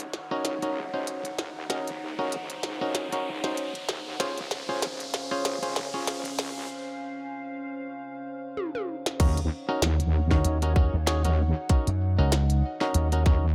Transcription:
Already playing: wobble bass C#2, analog synth pad D#4 C#5 F#5, riser
0.00 closed hi-hat
0.13 snare
0.31 clav C#4 D#4 F#4 A#4
0.44 wobble bass C#2, snare, closed hi-hat
0.62 wobble bass C#2, clav C#4 D#4 F#4 A#4, closed hi-hat
0.93 wobble bass C#2, clav C#4 D#4 F#4 C5
1.07 closed hi-hat
1.25 closed hi-hat
1.38 wobble bass D#2, snare
1.70 wobble bass D#2, clav C#4 D#4 F#4 A#4, analog synth pad C5, snare, closed hi-hat
1.87 closed hi-hat
2.18 wobble bass C#2, clav C#4 D#4 F#4 A#4
2.32 closed hi-hat
2.50 closed hi-hat
2.63 wobble bass C#2, snare
2.81 clav C#4 D#4 F#4 A#4
2.95 snare, closed hi-hat
3.12 clav C#4 D#4 F#4 A#4, closed hi-hat
3.44 clav C#4 D#4 F#4 C5, snare
3.57 closed hi-hat
3.75 closed hi-hat
3.89 wobble bass D#2, snare
4.20 wobble bass C#2, analog synth pad C#4 C5 F5, clav C#4 F4 G#4 C5, snare, closed hi-hat
4.38 closed hi-hat
4.51 snare
4.69 wobble bass G#1, clav C#4 F4 G#4 C5
4.82 snare, closed hi-hat
5.00 closed hi-hat
5.14 snare
5.31 clav C#4 F4 G#4 C5
5.44 wobble bass G#1, snare, closed hi-hat
5.62 wobble bass G#1, clav C#4 F4 G#4 C5, closed hi-hat
5.76 snare
5.94 wobble bass G#1, clav C#4 F4 G#4 C#5
6.07 snare, closed hi-hat
6.25 closed hi-hat
6.39 wobble bass C#2, snare
8.57 high tom
8.75 high tom
9.06 snare
9.20 wobble bass D#2, clav C#4 D#4 F#4 A#4, analog synth pad D#4 C#5 F#5, kick, closed hi-hat, crash
9.37 closed hi-hat
9.69 clav C#4 D#4 F#4 A#4
9.82 wobble bass D#2, snare, closed hi-hat
10.00 closed hi-hat
10.31 clav C#4 D#4 F#4 A#4, kick, snare
10.45 slap bass D#2, closed hi-hat
10.62 clav C#4 D#4 F#4 A#4, closed hi-hat
10.76 clav C#4 D#4 F#4 A#4, kick
10.94 slap bass D#2
11.07 clav C#4 D#4 F#4 G#4, snare, closed hi-hat
11.25 wobble bass D#2, clav C#4 D#4 F#4 A#4, closed hi-hat
11.69 clav C#4 D#4 F#4 A#4, analog synth pad D#5, kick, closed hi-hat
11.87 slap bass F#2, closed hi-hat
12.19 slap bass C#2, clav C#4 D#4 F#4 A#4
12.32 snare, closed hi-hat
12.50 closed hi-hat
12.81 clav C#4 D#4 F#4 A#4, snare
12.94 slap bass D#2, closed hi-hat
13.12 clav C#4 D#4 F#4 A#4, closed hi-hat
13.26 wobble bass D#2, clav C#4 D#4 F#4 A#4, kick, snare

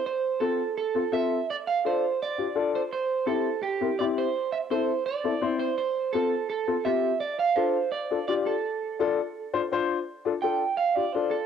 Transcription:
0.06 clean electric guitar C5
0.40 upright piano C4 F4 A4, clean electric guitar A4
0.78 clean electric guitar A4
0.95 upright piano C4 F4 A4
1.12 upright piano C4 F4 A4, clean electric guitar E5
1.50 clean electric guitar D5
1.67 clean electric guitar F5
1.85 upright piano D4 F4 A4, clean electric guitar C5
2.23 clean electric guitar D5
2.38 upright piano D4 F4 G4
2.55 upright piano D4 F4 A4
2.75 clean electric guitar C5
2.93 clean electric guitar C5
3.26 upright piano C4 E4 G4, clean electric guitar A4
3.63 clean electric guitar G4
3.81 upright piano C4 E4 A#4
3.99 upright piano C4 E4 G4, clean electric guitar D5
4.18 clean electric guitar C5
4.52 clean electric guitar E5
4.70 upright piano C4 E4 A4, clean electric guitar C5
5.06 clean electric guitar D5
5.24 upright piano C4 E4 A4
5.41 upright piano C4 E4 C5
5.59 clean electric guitar C5
5.78 clean electric guitar C5
6.13 upright piano C4 F4 A4, clean electric guitar A4
6.50 clean electric guitar A4
6.67 upright piano C4 F4 A4
6.85 upright piano C4 F4 G4, clean electric guitar E5
7.20 clean electric guitar D5
7.39 clean electric guitar F5
7.56 upright piano D4 F4 A4, clean electric guitar C5
7.92 clean electric guitar D5
8.10 upright piano D4 F4 A4
8.28 upright piano D4 F4 G4, clean electric guitar D5
8.46 clean electric guitar A4
8.99 upright piano D4 F4 A4
9.53 upright piano D4 F4 C5
9.72 upright piano D4 F4 C5
10.25 upright piano D4 F4 A4
10.42 upright piano D4 F4 A4, clean electric guitar G5
10.77 clean electric guitar F5
10.95 upright piano D4 F4 G4, clean electric guitar D5
11.12 upright piano D4 F4 A4, clean electric guitar C5
11.31 clean electric guitar A4

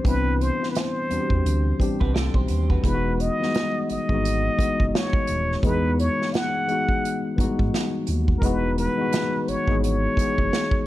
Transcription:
Already playing: tine electric piano E3 G3 B3 C4 D4 G4
0.04 analog synth bass C2, tine electric piano E3 B3 C4 D4, muted trumpet B4, kick, closed hi-hat
0.09 tine electric piano E4
0.41 muted trumpet C5, closed hi-hat
0.63 snare
0.71 muted trumpet B4
0.75 muted trumpet C5, snare, closed hi-hat
1.09 analog synth bass E2, tine electric piano E3 G3 C4 D4, closed hi-hat
1.13 tine electric piano F#4
1.20 tine electric piano G4
1.30 analog synth bass E2, kick
1.45 analog synth bass D2, closed hi-hat
1.78 analog synth bass C2, tine electric piano E3 G3 C4 D4, kick, closed hi-hat
1.83 tine electric piano G4
2.00 analog synth bass C2, clean electric guitar F#4 B4, kick
2.14 clean electric guitar A4 D5, snare, closed hi-hat
2.34 analog synth bass B1, clean electric guitar G4 C5, kick
2.48 analog synth bass D#2, closed hi-hat
2.70 clean electric guitar F#4 B4, kick
2.83 analog synth bass E1, tine electric piano E3 G#3 B3 D#4, muted trumpet B4, kick, closed hi-hat
2.88 tine electric piano F4
2.94 tine electric piano F#4
3.20 muted trumpet D#5, closed hi-hat
3.39 tine electric piano E3 G3 B3 D#4, snare
3.44 tine electric piano G#3 F#4
3.54 snare, closed hi-hat
3.89 analog synth bass G#1, muted trumpet D#5, closed hi-hat
4.09 analog synth bass G#1, tine electric piano E3 G#3 B3 D#4, kick
4.14 tine electric piano F#4
4.25 closed hi-hat
4.57 analog synth bass F#1, tine electric piano E3 G#3 B3 D#4, kick, closed hi-hat
4.62 tine electric piano F#4
4.80 analog synth bass F#1, kick
4.95 muted trumpet C#5, snare, closed hi-hat
5.13 kick
5.27 analog synth bass D#1, closed hi-hat
5.52 snare
5.62 analog synth bass E2, tine electric piano E3 G#3 B3 D#4, muted trumpet B4, kick, closed hi-hat
5.67 tine electric piano G#4
5.99 muted trumpet C#5, closed hi-hat
6.22 snare
6.34 muted trumpet F#5, snare, closed hi-hat
6.67 tine electric piano E3 G#3 B3 D#4, closed hi-hat
6.72 tine electric piano F#4
6.88 kick
7.05 closed hi-hat
7.36 analog synth bass G#2, tine electric piano E3 G3 B3 D#4, kick
7.40 tine electric piano G#3 F#4, closed hi-hat
7.59 analog synth bass G#2, kick
7.74 snare, closed hi-hat
8.07 analog synth bass D#2, closed hi-hat
8.28 kick
8.39 analog synth bass E1, tine electric piano E3 G#3, muted trumpet A#4, kick
8.43 tine electric piano B3 D#4 F#4, muted trumpet B4, closed hi-hat
8.78 muted trumpet B4, closed hi-hat
8.97 tine electric piano E3 G#3 B3 D#4
9.01 tine electric piano F#4
9.12 snare, closed hi-hat
9.48 analog synth bass G#1, muted trumpet C#5, closed hi-hat
9.67 analog synth bass G#1, tine electric piano E3 G#3 B3 D#4, kick
9.72 tine electric piano G#4
9.84 muted trumpet C#5, closed hi-hat
10.16 analog synth bass F#1, tine electric piano E3 G#3 B3 D#4, kick, closed hi-hat
10.21 tine electric piano G#4
10.38 analog synth bass F#1, kick
10.53 snare, closed hi-hat
10.71 kick

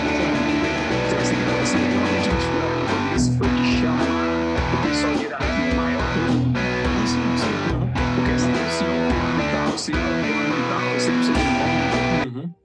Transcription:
0.03 picked electric bass D2, overdriven electric guitar D3 F#3 A3, snare
0.08 overdriven electric guitar D4
0.20 snare
0.31 picked electric bass D2, overdriven electric guitar D3 F#3 A3, snare
0.36 overdriven electric guitar D4
0.46 overdriven electric guitar A3 D4, snare
0.51 overdriven electric guitar F#3
0.60 picked electric bass D2, overdriven electric guitar D3 F#3 A3, snare
0.65 overdriven electric guitar D4
0.76 snare
0.88 picked electric bass B1, overdriven electric guitar B2 F#3 B3, snare
0.93 overdriven electric guitar D4
1.03 snare
1.17 picked electric bass B1, overdriven electric guitar B2 F#3 B3, snare
1.22 overdriven electric guitar D4
1.31 overdriven electric guitar B3 D4, snare
1.36 overdriven electric guitar F#3
1.45 overdriven electric guitar B2 F#3 B3, snare
1.50 overdriven electric guitar D4
1.60 overdriven electric guitar B3 D4, snare
1.65 overdriven electric guitar F#3
1.74 picked electric bass F#2, overdriven electric guitar B2 F#3 B3, snare
1.78 overdriven electric guitar D4
1.90 snare
2.02 overdriven electric guitar B2 F#3 B3, snare
2.06 overdriven electric guitar D4
2.15 overdriven electric guitar B3 D4, snare
2.20 overdriven electric guitar F#3
2.30 picked electric bass E1, overdriven electric guitar E2 B2 E3, kick, crash
2.87 picked electric bass G1, overdriven electric guitar G2 D3 G3, snare, crash
3.14 picked electric bass E1, overdriven electric guitar E2 B2, kick
3.43 picked electric bass E1, overdriven electric guitar E2 B2 E3, kick, crash
3.72 kick
3.98 picked electric bass E2, overdriven electric guitar E3 B3 E4, snare, crash
4.55 picked electric bass E1, overdriven electric guitar E2 B2 E3, kick, crash
4.83 overdriven electric guitar D3 A3 D4
4.87 picked electric bass D2
5.13 muted overdriven electric guitar stroke, muted picked electric bass stroke, snare, crash
5.40 picked electric bass E2, overdriven electric guitar E3 B3 E4, kick
5.71 kick, crash
5.98 picked electric bass E1, overdriven electric guitar E2 B2 E3, kick
6.26 picked electric bass E1, overdriven electric guitar E2 B2, snare, crash
6.55 picked electric bass B1, overdriven electric guitar B2 F#3 B3
6.83 picked electric bass E1, overdriven electric guitar E2 B2 E3, kick, crash
7.39 picked electric bass G1, overdriven electric guitar G2 D3 G3, snare, crash
7.68 picked electric bass E1, overdriven electric guitar E2 B2, kick
7.95 picked electric bass E1, overdriven electric guitar E2 B2 E3, kick, crash
8.26 kick
8.53 picked electric bass E2, overdriven electric guitar E3 B3 E4, snare, crash
9.10 picked electric bass E1, overdriven electric guitar E2 B2 E3, kick, crash
9.37 picked electric bass D2, overdriven electric guitar D3 A3 D4
9.66 muted overdriven electric guitar stroke, muted picked electric bass stroke, snare, crash
9.93 picked electric bass E2, overdriven electric guitar E3 B3 E4, kick
10.22 overdriven electric guitar D3 A3 D4
10.49 overdriven electric guitar E2 B2 E3
10.78 overdriven electric guitar B2 F#3 B3
11.06 overdriven electric guitar E2 B2 E3
11.33 picked electric bass E1, overdriven electric guitar E3 B3 E4, kick, snare, crash
11.38 overdriven electric guitar G4
11.62 picked electric bass E1, overdriven electric guitar E3 B3 E4
11.67 overdriven electric guitar G4
11.76 overdriven electric guitar E4 G4
11.80 overdriven electric guitar B3
11.90 picked electric bass B1, overdriven electric guitar E3 B3 E4, snare, crash
11.95 overdriven electric guitar G4
12.19 picked electric bass B1, overdriven electric guitar E3 B3

